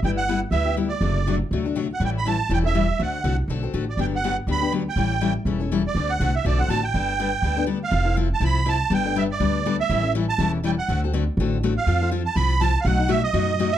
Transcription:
X:1
M:4/4
L:1/16
Q:"Swing" 1/4=243
K:G
V:1 name="Accordion"
g2 f4 z2 e4 z2 d2- | d6 z8 f2 | g2 b2 a4 g2 e6 | f6 z8 d2 |
g2 f4 z2 b4 z2 g2- | g6 z8 d2- | d2 f4 e2 d2 f2 a2 g2- | g12 z2 =f2- |
=f4 z2 a2 b4 a4 | g4 e2 d8 e2- | e4 z2 a4 z2 g2 f2- | f2 z12 =f2- |
=f4 z2 a2 b4 a3 f | f4 e2 ^d8 e2 |]
V:2 name="Steel-string acoustic guitar"
[G,B,EG]2 z2 [G,B,EG]2 z2 [G,B,EG]2 [B,EG]2 [G,B,EG]2 z2 | [C,F,A,DF]2 z2 [C,F,A,DF]2 z2 [C,F,A,DF]2 [A,DF]2 [C,F,A,DF]2 z2 | [E,G,^CEA]2 z2 [E,G,CEA]2 z2 [E,G,CEA]2 [CEA]2 [E,G,CEA]2 z2 | [D,A,CFA]2 z2 [D,A,CFA]2 z2 [D,A,CFA]2 [CFA]2 [D,A,CFA]2 z2 |
[D,F,B,DG]2 z2 [D,F,B,DG]2 z2 [D,F,B,DG]2 [B,DG]2 [D,F,B,DG]2 z2 | [E,G,^CEA]2 z2 [E,G,CEA]2 z2 [E,G,CEA]2 [CEA]2 [E,G,CEA]2 z2 | [D,A,CFA]2 z2 [D,A,CFA]2 z2 [D,A,CFA]2 [CFA]2 [D,A,CFA]2 z2 | [G,B,DA]2 z2 [G,B,DA]2 z2 [G,B,DA]2 [B,DA]2 [G,B,DA]2 z2 |
[=F,CEA]2 [CEA]2 [F,CEA]2 z2 [F,CEA]2 z2 [F,CEA]2 z2 | [G,B,DA]2 [B,DA]2 [G,B,DA]2 z2 [G,B,DA]2 z2 [G,B,DA]2 z2 | [E,G,^CEA]2 [CEA]2 [E,G,CEA]2 z2 [E,G,CEA]2 z2 [E,G,CEA]2 z2 | [D,A,CFA]2 [CFA]2 [D,A,CFA]2 z2 [D,A,CFA]2 z2 [D,A,CFA]2 z2 |
[=F,C=FA]2 [CFA]2 [F,CFA]2 z2 [F,CFA]2 z2 [F,CFA]2 z2 | [B,,F,A,^DF]2 [A,DF]2 [B,,F,A,DF]2 z2 [B,,F,A,DF]2 z2 [B,,F,A,DF]2 z2 |]
V:3 name="Upright bass" clef=bass
G,,,8 D,,8 | F,,,8 D,,8 | A,,,8 E,,,8 | D,,4 C,,4 B,,,4 A,,,4 |
G,,,8 D,,8 | A,,,8 E,,,8 | D,,4 C,,4 B,,,4 A,,,4 | G,,,8 D,,8 |
=F,,,8 C,,8 | G,,,8 D,,8 | A,,,8 E,,,8 | D,,8 A,,,8 |
=F,,8 C,,8 | B,,,8 F,,8 |]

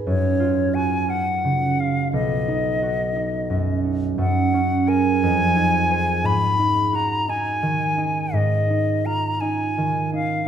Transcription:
X:1
M:6/8
L:1/8
Q:3/8=58
K:Abdor
V:1 name="Flute"
d2 a g2 f | ^d4- d z | g2 a4 | c'2 b a3 |
e2 b a2 f |]
V:2 name="Harp"
G,, F G F D, F | =B,,, ^D ^F D ^F,, D | G,, D [AB] F,, E [A=c] | A,, E G E E, E |
A,, E F E E, E |]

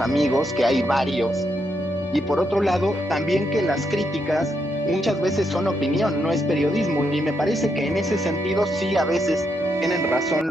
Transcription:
X:1
M:3/4
L:1/16
Q:1/4=69
K:Bm
V:1 name="Violin section"
d12 | d12- | d12 | d12 |]
V:2 name="String section"
[B,Fd]12 | [B,Gd]12- | [B,Gd]12 | [B,Fd]12 |]
V:3 name="Felt piano"
[B,,,F,,] D [FB] F,, D F,, [FB] D F,, D [FB] F,, | G,, D [GB] D, D D, [GB] D D, D [GB] D, | G,, D [GB] D, D D, [GB] D D, D [GB] D, | F,, D [FB] F, D F, [FB] D F, D [FB] F, |]
V:4 name="Cello"
B,4 F,4 z4 | B,8 A,4 | G,4 A,2 B,4 A,2 | B,8 E4 |]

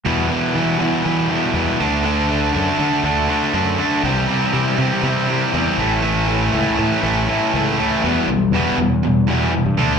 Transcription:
X:1
M:4/4
L:1/16
Q:1/4=120
K:Em
V:1 name="Overdriven electric guitar"
[E,G,B,E]2 [E,G,B,E]2 [E,G,B,E]2 [E,G,B,E]2 [E,G,B,E]2 [E,G,B,E]2 [E,G,B,E]2 [D,A,DF]2 | [D,A,DF]2 [D,A,DF]2 [D,A,DF]2 [D,A,DF]2 [D,A,DF]2 [D,A,DF]2 [D,A,DF]2 [D,A,DF]2 | [C,E,G,CE]2 [C,E,G,CE]2 [C,E,G,CE]2 [C,E,G,CE]2 [C,E,G,CE]2 [C,E,G,CE]2 [C,E,G,CE]2 [A,,E,A,^CE]2 | [A,,E,A,^CE]2 [A,,E,A,CE]2 [A,,E,A,CE]2 [A,,E,A,CE]2 [A,,E,A,CE]2 [A,,E,A,CE]2 [A,,E,A,CE]2 [A,,E,A,CE]2 |
[E,G,B,]2 [E,G,]2 [E,G,B,]2 [E,G,]2 [E,G,]2 [E,G,B,]2 [E,G,]2 [D,A,D]2 |]
V:2 name="Overdriven electric guitar" clef=bass
[E,,B,,E,]2 [E,,B,,E,]2 [E,,B,,E,]2 [E,,B,,E,]2 [E,,B,,E,]2 [E,,B,,E,]2 [E,,B,,E,]2 [D,A,D]2 | [D,A,D]2 [D,A,D]2 [D,A,D]2 [D,A,D]2 [D,A,D]2 [D,A,D]2 [D,A,D]2 [D,A,D]2 | [C,G,C]2 [C,G,C]2 [C,G,C]2 [C,G,C]2 [C,G,C]2 [C,G,C]2 [C,G,C]2 [A,,E,A,]2 | [A,,E,A,]2 [A,,E,A,]2 [A,,E,A,]2 [A,,E,A,]2 [A,,E,A,]2 [A,,E,A,]2 [A,,E,A,]2 [A,,E,A,]2 |
[E,,B,,E,]2 [E,,B,,]2 [E,,B,,E,]2 [E,,B,,]2 [E,,B,,]2 [E,,B,,E,]2 [E,,B,,]2 [D,A,D]2 |]
V:3 name="Fingered electric bass" clef=bass
E,,2 z2 E,2 E, z E,2 z2 E,, z D,,2- | D,,4 F,, z D, z D,,2 z2 F,,2 z2 | C,,2 z2 C,2 C, z C,2 z2 E,, z A,,,2- | A,,,4 ^C,, z A,, z A,,,2 z2 C,,2 z2 |
E,, z B,,,2 E,, z E,,6- E,, G,, D,,2 |]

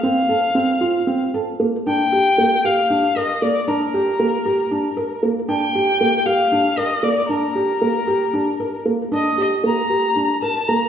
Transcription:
X:1
M:7/8
L:1/8
Q:1/4=116
K:Bb
V:1 name="Violin"
f4- f z2 | g3 f2 e d | B6 z | g3 f2 e d |
B6 z | e e b3 a b |]
V:2 name="Felt piano"
C A C F C A B, | D G B, G D B B, | D G B, G D B B, | D G B, G D B B, |
D G B, G D B B, | D G B, G D B B, |]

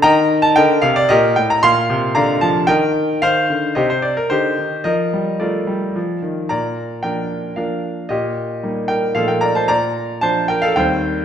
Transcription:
X:1
M:3/4
L:1/16
Q:1/4=113
K:Bb
V:1 name="Grand piano"
[egb]3 a [Beg]2 f d [GBe]2 g b | [fc']4 [dfb]2 a2 [Beg]4 | [cf]4 [Gce] c d B [EGc]4 | [Be]4 [FBd]6 z2 |
[db]4 [Bg]4 [Bf]4 | [Ge]6 [Bg]2 [Af] [Bg] [db] [ca] | [db]4 [ca]2 [Bg] [Af] [cg]4 |]
V:2 name="Grand piano" clef=bass
E,4 D,2 C,2 B,,2 A,,2 | B,,2 C,2 D,2 F,2 E,4 | E,2 D,2 C,4 D,2 E,2 | F,2 G,2 A,2 G,2 F,2 E,2 |
B,,4 [F,B,D]4 [F,B,D]4 | B,,4 [G,B,E]4 [B,,F,A,E]4 | B,,4 [F,D]4 [E,,E,G,C]4 |]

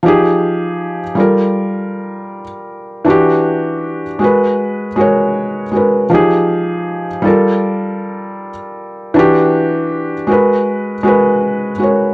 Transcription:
X:1
M:4/4
L:1/8
Q:"Swing 16ths" 1/4=79
K:Gphr
V:1 name="Felt piano"
[F,EGA]2 z [G,F=AB]3 z2 | [=E,D^FG]2 z [A,_GB_c]2 [A,GB_d]2 [A,GBc] | [F,EGA]2 z [G,F=AB]3 z2 | [=E,D^FG]2 z [A,_GB_c]2 [A,GBc]2 [A,GB_d] |]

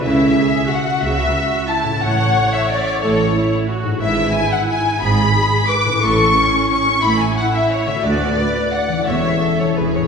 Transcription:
X:1
M:3/4
L:1/8
Q:1/4=178
K:A
V:1 name="Violin section"
e4 f2 | e4 a2 | f3 e d2 | c3 z3 |
e2 g f g2 | b4 d'2 | c'4 c'2 | b g f e c e |
d4 f2 | e3 c B c |]
V:2 name="Violin section"
e4 f2 | e4 a2 | f3 e d2 | c3 z3 |
e2 g f g2 | b4 d'2 | c'4 c'2 | b g f e c e |
d4 f2 | e3 c B c |]
V:3 name="Viola section"
E2 G2 F2- | F4 E2 | c6 | A2 E2 F2 |
E6 | G2 G2 B2 | A2 C4 | E6 |
F2 B2 d2 | c2 A2 G2 |]
V:4 name="Harp"
[C,CEA]6- | [C,CEA]6 | [A,,CE]6- | [A,,CE]6 |
[G,,DEB]6- | [G,,DEB]6 | [A,,CEA]6- | [A,,CEA]6 |
[D,B,FB]6 | [E,CEA]4 [E,DEG]2 |]
V:5 name="Cello section" clef=bass
C,2 z4 | C,2 z4 | A,,2 z4 | A,,2 z4 |
G,,2 z4 | G,,2 z4 | A,,2 z4 | A,,2 z4 |
D,,2 z4 | E,,2 z2 E,,2 |]
V:6 name="Double bass section" clef=bass
C,,2 z4 | C,,2 z4 | A,,,2 z4 | A,,,2 z4 |
G,,,2 z4 | G,,,2 z4 | A,,,2 z4 | A,,,2 z4 |
D,,2 z4 | E,,,2 z2 E,,,2 |]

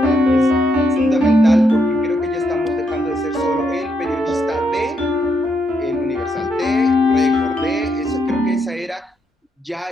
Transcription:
X:1
M:7/8
L:1/16
Q:1/4=127
K:Dphr
V:1 name="Flugelhorn"
^F12 z2 | [K:Gdor] D4 F6 G4 | B2 F2 G2 A4 B3 z | D4 F4 z2 G3 A |
G12 z2 | D2 z12 |]
V:2 name="Grand piano"
D2 C2 E2 D2 C2 D2 C2 | [K:Gdor] D2 D2 F2 E2 D2 F2 G2 | ^C2 C2 F2 E2 C2 F2 G2 | D2 D2 F2 E2 D2 F2 G2 |
F2 F2 G2 F2 E2 F2 G2 | G,2 z12 |]
V:3 name="Vibraphone"
C8 D2 A,4 | [K:Gdor] F8- F2 D4 | ^C12- C2 | F12- F2 |
C6 E2 D4 C2 | B,2 z12 |]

